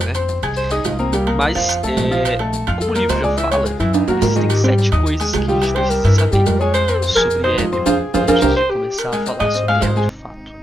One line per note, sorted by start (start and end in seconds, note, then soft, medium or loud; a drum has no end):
0.00 0.37 F2 medium
0.00 high timbale medium
0.00 maracas medium
0.15 0.38 C4 medium
0.15 0.38 C5 medium
0.15 0.38 C6 medium
0.15 high timbale medium
0.15 maracas medium
0.29 low timbale medium
0.29 maracas medium
0.43 0.82 C2 medium
0.43 0.66 G#4 medium
0.43 0.66 G#5 medium
0.43 0.66 G#6 medium
0.43 high timbale medium
0.43 maracas soft
0.56 0.70 C5 medium
0.56 maracas medium
0.71 0.94 D#4 medium
0.71 0.87 G#4 medium
0.71 0.94 D#5 medium
0.71 0.94 D#6 medium
0.71 high timbale medium
0.71 maracas medium
0.85 1.50 C2 medium
0.85 0.99 F4 medium
0.85 high timbale medium
0.85 low timbale medium
0.85 maracas medium
0.98 1.10 A#3 medium
0.98 1.16 C4 medium
0.98 1.11 A#4 medium
0.98 1.11 A#5 medium
0.98 maracas soft
1.13 1.24 G3 medium
1.13 1.70 A#3 medium
1.13 1.24 G4 medium
1.13 1.25 G5 medium
1.13 high timbale medium
1.13 maracas medium
1.27 1.50 A#3 medium
1.27 1.50 A#4 medium
1.27 1.50 A#5 medium
1.27 high timbale medium
1.41 low timbale medium
1.41 maracas medium
1.55 1.81 F2 medium
1.55 1.78 F3 medium
1.55 1.78 F4 medium
1.55 1.78 F5 medium
1.55 high timbale medium
1.55 maracas soft
1.69 high timbale loud
1.69 maracas medium
1.83 1.96 C2 medium
1.83 2.06 A3 medium
1.83 2.06 A4 medium
1.83 2.07 A5 medium
1.83 maracas medium
1.97 2.62 A#1 medium
1.97 high timbale medium
1.97 low timbale medium
1.97 maracas medium
2.11 2.34 F3 medium
2.11 2.34 F4 medium
2.11 2.34 F5 medium
2.11 maracas soft
2.25 high timbale loud
2.25 maracas medium
2.39 2.63 A3 medium
2.39 2.63 A4 medium
2.39 2.63 A5 medium
2.39 high timbale medium
2.53 low timbale medium
2.53 maracas medium
2.67 3.07 F2 loud
2.67 2.91 F4 medium
2.67 2.91 F5 medium
2.67 2.91 F6 medium
2.67 high timbale loud
2.67 maracas soft
2.81 2.97 A4 medium
2.81 maracas medium
2.95 3.18 A#3 medium
2.95 3.11 A#4 loud
2.95 3.19 A#4 medium
2.95 3.19 A#5 medium
2.95 high timbale medium
2.95 maracas medium
3.09 3.74 C#2 medium
3.09 3.23 C5 medium
3.09 high timbale medium
3.09 low timbale medium
3.09 maracas medium
3.23 3.35 G#3 medium
3.23 3.35 G#4 medium
3.23 3.40 D5 loud
3.23 3.35 G#5 medium
3.23 maracas soft
3.37 3.49 E3 medium
3.37 3.49 E4 medium
3.37 3.51 E5 loud
3.37 3.49 E5 medium
3.37 high timbale medium
3.37 maracas medium
3.51 3.75 G#3 medium
3.51 3.75 G#4 medium
3.51 3.67 C#5 medium
3.51 3.75 G#5 medium
3.51 high timbale medium
3.51 maracas medium
3.66 3.79 G#4 medium
3.66 low timbale medium
3.66 maracas medium
3.80 4.06 F#2 medium
3.80 4.03 E3 medium
3.80 3.96 E4 medium
3.80 4.03 E4 medium
3.80 4.03 E5 medium
3.80 high timbale medium
3.80 maracas soft
3.94 4.08 D#4 medium
3.94 high timbale loud
3.94 maracas medium
4.08 4.21 F#2 medium
4.08 4.31 A#3 medium
4.08 4.24 F#4 medium
4.08 4.31 A#4 medium
4.08 4.31 A#5 medium
4.08 low timbale medium
4.08 maracas medium
4.22 4.86 G#2 medium
4.22 4.37 A#4 medium
4.22 low timbale loud
4.22 maracas medium
4.36 4.59 D#3 medium
4.36 4.59 D#4 medium
4.36 4.51 G#4 medium
4.36 4.59 D#5 medium
4.36 low timbale medium
4.36 maracas soft
4.50 4.63 G4 medium
4.50 high timbale medium
4.50 maracas medium
4.64 4.87 G3 medium
4.64 4.72 C4 medium
4.64 4.87 G4 medium
4.64 4.87 G5 medium
4.64 high timbale medium
4.78 low timbale medium
4.78 maracas medium
4.92 5.31 D#2 medium
4.92 5.15 D#4 medium
4.92 5.15 D#5 medium
4.92 5.15 D#6 medium
4.92 high timbale medium
4.92 maracas soft
5.06 maracas medium
5.20 5.43 G#3 medium
5.20 5.43 G#4 medium
5.20 5.44 G#5 medium
5.20 high timbale medium
5.20 maracas medium
5.33 5.99 C2 medium
5.33 5.47 G#4 medium
5.33 high timbale medium
5.33 low timbale medium
5.33 maracas medium
5.48 5.60 G3 medium
5.48 5.63 F4 medium
5.48 5.60 G4 medium
5.48 5.60 G5 medium
5.48 maracas soft
5.62 5.74 E3 medium
5.62 5.74 E4 medium
5.62 5.77 G4 medium
5.62 5.74 E5 medium
5.62 high timbale medium
5.62 maracas medium
5.76 6.00 G3 medium
5.76 6.00 G4 medium
5.76 5.91 C5 loud
5.76 6.00 G5 medium
5.76 high timbale medium
5.90 6.17 A#4 medium
5.90 low timbale medium
5.90 maracas medium
6.04 6.30 G2 medium
6.04 6.27 E3 medium
6.04 6.28 E4 medium
6.04 6.28 E5 medium
6.04 high timbale medium
6.04 maracas soft
6.18 6.33 A#4 medium
6.18 high timbale loud
6.18 maracas medium
6.32 6.45 G2 medium
6.32 6.55 G3 medium
6.32 6.48 G4 medium
6.32 6.56 G4 medium
6.32 6.56 G5 medium
6.32 maracas medium
6.46 7.11 F2 loud
6.46 6.61 A#4 medium
6.46 high timbale medium
6.46 low timbale medium
6.46 maracas medium
6.60 6.83 G#3 medium
6.60 6.84 G#4 medium
6.60 6.74 C#5 loud
6.60 6.84 G#5 medium
6.60 maracas soft
6.74 7.00 C5 medium
6.74 high timbale medium
6.74 maracas medium
6.88 7.11 C4 medium
6.88 7.11 C5 medium
6.88 7.12 C6 medium
6.88 high timbale medium
6.88 maracas medium
7.02 low timbale medium
7.02 maracas medium
7.15 7.55 F2 medium
7.15 7.39 G#4 medium
7.15 7.42 A#4 loud
7.15 7.40 G#5 medium
7.15 7.40 G#6 medium
7.15 high timbale medium
7.15 maracas soft
7.30 maracas medium
7.44 7.67 D#4 medium
7.44 7.60 C5 loud
7.44 7.67 D#5 medium
7.44 7.68 D#6 medium
7.44 high timbale medium
7.58 7.84 F2 medium
7.58 7.88 F4 medium
7.58 high timbale loud
7.58 low timbale medium
7.58 maracas medium
7.72 7.84 C4 medium
7.72 7.84 C5 medium
7.72 7.84 C6 medium
7.72 maracas soft
7.86 7.97 F2 loud
7.86 7.95 F4 loud
7.86 7.95 G#4 loud
7.86 8.14 G#4 medium
7.86 7.95 C5 loud
7.86 high timbale loud
7.86 maracas loud
8.14 8.25 F2 loud
8.14 8.23 F4 loud
8.14 8.23 G#4 loud
8.14 8.23 C5 loud
8.14 high timbale medium
8.14 maracas loud
8.28 8.39 F2 medium
8.28 8.37 F4 loud
8.28 8.37 G#4 loud
8.28 8.54 A#4 loud
8.28 8.37 C5 loud
8.28 high timbale loud
8.28 maracas loud
8.42 8.53 C2 loud
8.42 8.51 G4 loud
8.42 8.51 A#4 loud
8.42 8.51 C5 medium
8.42 high timbale loud
8.42 maracas medium
8.57 8.72 C5 loud
8.70 9.01 G4 medium
8.98 9.27 A#4 medium
8.98 high timbale loud
8.98 maracas medium
9.12 9.24 G#3 medium
9.12 9.24 G#4 medium
9.12 9.24 G#5 medium
9.12 high timbale medium
9.12 maracas medium
9.26 9.38 C4 medium
9.26 9.38 C5 medium
9.26 9.38 D#5 medium
9.26 low timbale medium
9.26 maracas medium
9.40 9.80 G#2 medium
9.40 9.52 G#3 medium
9.40 9.52 G#4 medium
9.40 9.66 D#5 loud
9.40 9.52 G#5 medium
9.40 high timbale loud
9.40 maracas soft
9.54 9.66 C4 medium
9.54 9.66 C5 medium
9.54 9.66 D#5 medium
9.54 maracas medium
9.68 9.91 G#3 medium
9.68 9.92 G#4 medium
9.68 9.84 F5 loud
9.68 9.92 G#5 medium
9.68 high timbale medium
9.82 10.09 G#2 medium
9.82 10.09 C5 medium
9.82 high timbale medium
9.82 low timbale medium
9.82 maracas medium
9.96 10.08 G#3 medium
9.96 10.08 G#4 medium
9.96 10.08 G#5 medium
9.96 maracas soft